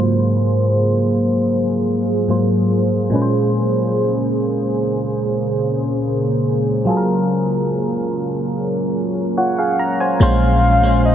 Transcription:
Already playing: G#2 F#3 A#3 F4 G#4 C5
2.28 G#2 F#3 A#3 F4 C5
3.10 A#2 C#3 G#3 C#4 C5
3.15 B4
3.22 C5
6.85 F#3 C#4 F4 G#4
6.90 A4
6.97 A#4
9.37 F4 C#5 F#5
9.58 G#4 F5
9.79 A#5
10.00 C5 G#5
10.20 A#1 A#2 G#3 A#3 C#4 C5 F5
10.82 A#2 G#3 C#4 C5
11.05 D#5

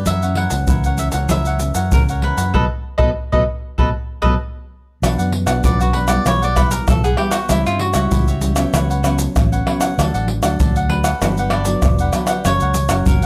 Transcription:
0.06 F#2 E3 A#3 C#4 E4 A#4 C#5 E5 F#5, pandeiro, shaker, surdo
0.22 E3 A#3 C#4 A#4 C#5 F#5, pandeiro, shaker
0.35 E4 A#4 C#5 F#5, pandeiro
0.50 C#2 E3 A#3 C#4, muted cavaquinho stroke, pandeiro, shaker
0.67 C#2 C#3 E4 A#4 C#5 F#5, pandeiro, shaker, surdo
0.84 A#4 C#5 F#5, pandeiro, shaker
0.98 E5, pandeiro, shaker
1.12 C#2 E3 A#3 C#4 A#4 C#5 F#5, pandeiro, shaker
1.29 C#2 F#2 E4 A#4 C#5 E5 F#5, pandeiro, shaker, surdo
1.45 A#4 C#5 F#5, pandeiro, shaker
1.59 E3 A#3 C#4, muted cavaquinho stroke, pandeiro, shaker
1.75 F#2 A#4 C#5 F#5, pandeiro, shaker
1.92 C#2 C#3 A#4, pandeiro, shaker, surdo
2.09 A#4 C#5 F#5, pandeiro, shaker
2.22 E3 A#3 C#4 E4 A#4 B4 C#5 F#5, pandeiro
2.37 F#2 A#4 C#5 F#5, pandeiro, shaker
2.54 B1 F#3 A3 B3 A4 B4 D#5, surdo
2.98 B1 F#3 A3 B3 A4 B4 D#5, surdo
3.32 B1 F#3 A3 B3 A4 B4 D#5, surdo
3.78 B1 F#3 A3 B3 A4 B4 D#5, surdo
4.22 B1 F#3 A3 B3 A4 B4 D#5, surdo
5.02 B1 B2 F#3 B3 D4 B4 D5 F#5, pandeiro, tamborim, shaker, surdo
5.18 F#2 B4 D5 F#5, pandeiro, shaker
5.32 muted cavaquinho stroke, pandeiro
5.46 B1 F#3 B3 D4 B4 D5 F#5, pandeiro, tamborim, shaker
5.64 B1 F#2 D4 B4 D5 F#5, pandeiro, shaker, surdo
5.80 F#4 B4 D5 F#5, pandeiro, shaker
5.93 F#3 B3 D4 B4, pandeiro
6.08 G3 B3 E4 B4 D5 F#5, pandeiro, tamborim, shaker
6.26 B1 E3 E4 G4 B4 C#5 F#5, pandeiro, tamborim, shaker, surdo
6.42 G4 B4 D5 F#5, pandeiro, shaker
6.56 G3 B3 E4 G4 B4 F#5, pandeiro, tamborim, shaker, surdo
6.70 A#4, muted cavaquinho stroke, pandeiro, shaker
6.87 B1 E3 A4, pandeiro, tamborim, shaker, surdo
7.04 G4 G#4 B4 F#5, pandeiro, shaker
7.17 G3 B3 E4 G4 B4 F#5, pandeiro, tamborim
7.31 F#4 G4 B4 F#5, pandeiro, tamborim, shaker
7.49 C#2 C#3 G3 C#4 E4 G4 C#5 E5, pandeiro, tamborim, shaker, surdo
7.66 G2 F4 G4 C#5 E5, pandeiro, shaker
7.79 F#4, muted cavaquinho stroke, pandeiro
7.94 C#2 G3 C#4 E4 F#4 G4 C#5 E5, pandeiro, tamborim, shaker
8.11 C#2 C#3 E4 G4 C#5 E5, pandeiro, shaker, surdo
8.28 G4 C#5 E5, pandeiro, shaker
8.41 G3 C#4 E4, pandeiro, shaker
8.56 F#3 B3 C#4 G4 C#5 E5, pandeiro, tamborim, shaker
8.73 C#2 C#3 F#4 B4 C#5 F#5, pandeiro, tamborim, shaker, surdo
8.90 B4 C#5 F#5, pandeiro, shaker
9.03 F#3 B3 C#4 F#4 B4 C#5 F#5, pandeiro, tamborim, shaker
9.18 muted cavaquinho stroke, pandeiro, shaker
9.36 A1 C#3, pandeiro, tamborim, shaker, surdo
9.52 B4 C#5 F#5, pandeiro, shaker
9.66 F#3 B3 C#4 F#4 B4 C#5 F#5, pandeiro, tamborim
9.81 B4 C#5 F#5, pandeiro, tamborim, shaker
9.97 D2 D3 F#3 A3 D4 A4 D5 F#5, pandeiro, tamborim, shaker, surdo
10.14 A1 A4 D5 F#5, pandeiro, shaker
10.28 muted cavaquinho stroke, pandeiro
10.43 D2 F#3 A3 D4 A4 D5 F#5, pandeiro, tamborim, shaker
10.60 D2 A2 D4 A4 D5 F#5, pandeiro, shaker, surdo
10.76 A4 D5 F#5, pandeiro, shaker
10.89 F#3 A3 D4 B4, pandeiro
11.04 A4 D5 F#5, pandeiro, tamborim, shaker
11.21 G1 G2 F#3 B3 D4 G4 B4 F#5, pandeiro, tamborim, shaker, surdo
11.37 G4 B4 F#5, pandeiro, shaker
11.50 D4 G4 B4 D5 F#5, pandeiro, tamborim
11.65 F#3 B3 D4, muted cavaquinho stroke, pandeiro, shaker
11.82 F1 D3, pandeiro, tamborim, shaker, surdo
11.99 G4 B4 F#5, pandeiro, shaker
12.13 F#3 B3 D4 G4 B4 F#5, pandeiro, tamborim, shaker
12.27 G4 B4 F#5, pandeiro, tamborim, shaker
12.45 F#1 F#2 F#3 A#3 C#4 F#4 A#4 C#5 F#5, pandeiro, tamborim, shaker, surdo
12.60 C#2 A#4 C#5 F#5, pandeiro, shaker
12.74 muted cavaquinho stroke, pandeiro, shaker
12.89 F#1 F#3 A#3 C#4 A#4 C#5 F#5, pandeiro, tamborim, shaker
13.06 F#1 C#3 F#4 A#4 C#5 F#5, pandeiro, shaker, surdo

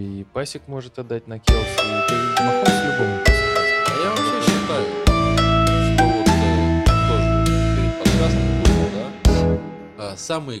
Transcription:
1.47 E2 G4 D5, kick, ride
1.78 E5
2.08 E3, ride
2.37 B3 G5
2.65 E3 F#5, snare, ride
2.99 G4
3.26 E2 G#4 E5, kick, ride
3.56 E5
3.86 E3 D5, ride
4.16 D4 D5
4.47 E3, snare, ride
4.77 G#4
5.07 A1 A2 E4 D5, kick, ride
5.37 E5
5.67 E3, ride
5.98 E4 G5
6.26 E2 E3 A5, snare, ride
6.57 E4
6.86 A1 A2 E4 E5, kick, ride
7.46 E3, ride
7.77 E4
8.05 B1 G2, snare, ride
8.36 F#2
8.65 E2 E3 G#3 D4 G#4, kick, snare
9.25 E2 E3 G#3 D4 G#4, kick, crash

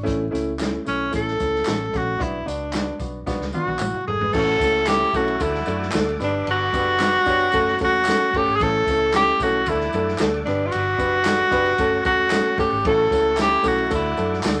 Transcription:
Already playing: D4
0.03 A3 C#4 E4, kick, closed hi-hat, tambourine
0.07 A1
0.31 C#2 A3 C#4 E4, closed hi-hat
0.35 tambourine
0.58 A3 C#4 E4, snare, clap, closed hi-hat, tambourine
0.85 B1 A3 C#4 E4, closed hi-hat, tambourine
1.12 A1 A3 C#4 E4, kick, closed hi-hat, tambourine
1.16 A4
1.28 snare
1.40 C#2 A3 C#4 E4, kick, closed hi-hat, tambourine
1.55 snare
1.65 A1 A3 C#4 F#4, snare, clap, closed hi-hat, tambourine
1.93 A#1 A3 C#4 F#4, kick, snare, closed hi-hat
2.19 B1 B3 D4 E4 F#4, kick, closed hi-hat
2.45 C#2 B3 D4 F#4, closed hi-hat, tambourine
2.73 B3 D4 F#4, snare, clap, closed hi-hat, tambourine
2.99 B1 B3 D4 F#4, kick, closed hi-hat, tambourine
3.26 B1 B3 D4 F#4, kick, snare, tambourine
3.40 C#2, snare
3.53 B3 D4 F#4 F#6, high tom, tambourine
3.66 B1, high tom
3.79 A1 E4, clap, mid tom, tambourine
3.94 F#4, mid tom
4.07 G#1 G#4 A4 G#6, floor tom
4.21 B4, floor tom
4.33 A1 C#3 A3 C#4 E4 F#4 A4 C#5 E5 A5 C#6 A6, kick, crash, tambourine
4.60 C#2 A3 C#4 E4 A4, kick, ride, tambourine
4.86 C#3 A3 C#4 E4 G4 A4 G6, snare, clap, ride, tambourine
5.13 B1 A3 C#4 E4 F#4 A4 F#6, kick, ride, tambourine
5.28 ride
5.40 D2 D3 A3 D4 E4 F#4 A4 D5 F#5 D6 E6, kick, ride, tambourine
5.54 snare
5.66 F#2 A3 D4 F#4 A4, ride, tambourine
5.82 snare
5.92 D2 A3 D4 F#4 A4, snare, clap, ride, tambourine
6.09 ride
6.19 G1 B3 D4 G4 B4 B5 D6, snare, ride, tambourine
6.24 D4
6.47 G1 D3 B3 A4 F#6, ride
6.51 F#4
6.73 F#1 B3 D4 G4 B4, kick, ride, tambourine
6.99 D3 B3 D4 G4 B4, snare, clap, ride, tambourine
7.26 F#1 B3 D4 G4 C#5, kick, ride, tambourine
7.41 ride
7.52 F#1 C#3 A3 C#4 F#4 A4 C#5 F#5 A5 C#6, kick, ride, tambourine
7.68 snare
7.78 E1 A3 C#4 F#4 A4, kick, ride, tambourine
7.83 F#4 F#6
8.05 A3 F#4, snare, clap, ride, tambourine
8.09 C#4 A4
8.21 ride
8.34 F#1 A3 C#4 F#4 G4 A4 G6, kick, ride
8.47 G#1
8.52 G#4 G#6
8.59 A1 A3 C#4 E4 A4 E5 A6, kick, ride, tambourine
8.87 C#2 A3 C#4 E4 A4, kick, ride, tambourine
9.13 A3 C#4 E4 G4 A4 G6, snare, clap, ride, tambourine
9.40 B1 A3 C#4 E4 F#4 F#6, kick, ride, tambourine
9.44 A4
9.66 D2 A3 D4 E4 F#4 A4 D5 F#5 D6 E6, kick, ride, tambourine
9.80 snare
9.93 F#2 A3 D4 F#4 A4, ride, tambourine
10.08 snare
10.18 D2 A3 D4 F#4 A4, snare, clap, ride, tambourine
10.34 ride
10.46 G1 B3 D4 G4 B4 B5 D6, snare, ride
10.67 F4 F6
10.71 G1 F#4 F#6, ride, tambourine
10.98 F#1 B3 D4 G4 B4, kick, ride, tambourine
11.25 B3 D4 G4 A4, snare, clap, ride, tambourine
11.51 F#1 B3 D4 G4 B4, kick, ride, tambourine
11.66 ride
11.78 F#1 A3 C#4 F#4 A4 C#5 F#5 A5 C#6, kick, ride, tambourine
12.05 E1 A3 C#4 F#4 A4 F#6, kick, ride, tambourine
12.30 A3 C#4 F#4 A4, snare, clap, ride, tambourine
12.46 ride
12.58 F#1 A3 C#4 F#4 G4 A4 G6, kick, snare, ride, tambourine
12.71 G#1
12.84 A1 C#3 A3 C#4 E4 F#4 A4 C#5 E5 A6, kick, ride
13.11 C#2 A3 C#4 E4 A4, kick, ride, tambourine
13.37 C#3 A3 C#4 E4 A4 G6, snare, clap, ride, tambourine
13.41 G4
13.63 B1 A3 C#4 E4 A4 F#6, kick, ride, tambourine
13.68 F#4
13.78 ride
13.89 D2 D3 A3 D4 F#4 A4 D5 F#5 D6 E6, kick, ride, tambourine
13.95 E4
14.17 F#2 A3 D4 F#4 A4, ride, tambourine
14.33 snare
14.43 D2 A3 D4 F#4 A4, snare, clap, ride, tambourine

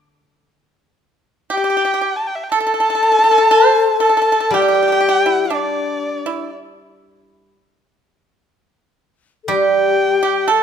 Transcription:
Already playing: A4
1.50 G4 G5
1.57 G4
1.64 G4
1.70 G4
1.77 G4
1.85 G4
1.94 G4
2.01 G4
2.16 A5
2.27 G5
2.35 E5
2.44 G5
2.52 A4 A5
2.60 A4
2.67 A4
2.74 A4
2.80 A4
2.90 A4
2.95 A4
3.03 A4
3.12 A4
3.19 A4
3.24 A4
3.31 A4
3.38 A4
3.51 C5
4.00 A4 A5
4.10 A4
4.17 A4
4.22 A4
4.32 A4
4.40 A4
4.50 G3 G4
4.55 G5
4.62 G4
4.68 G4
4.75 G4
4.82 G4
4.88 G4
4.92 G4
5.01 G4
5.09 G4
5.26 E4
5.45 E4
5.50 D4 D5
6.26 E4
9.44 A4
9.48 G3 G4
9.53 G5
10.23 G4
10.48 A4 A5

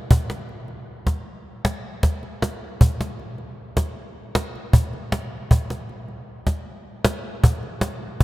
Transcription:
0.11 cajon bass
0.30 cajon slap
0.49 cajon slap
0.68 cajon slap
1.07 cajon bass, cajon slap
1.65 cajon slap
2.03 cajon bass, cajon slap
2.23 cajon slap
2.42 cajon slap
2.81 cajon bass
3.01 cajon slap
3.19 cajon slap
3.38 cajon slap
3.77 cajon bass, cajon slap
4.35 cajon slap
4.55 cajon slap
4.73 cajon bass
4.93 cajon slap
5.12 cajon slap
5.51 cajon bass
5.70 cajon slap
5.89 cajon slap
6.08 cajon slap
6.47 cajon bass, cajon slap
7.05 cajon slap
7.44 cajon bass
7.63 cajon slap
7.81 cajon slap
8.20 cajon bass

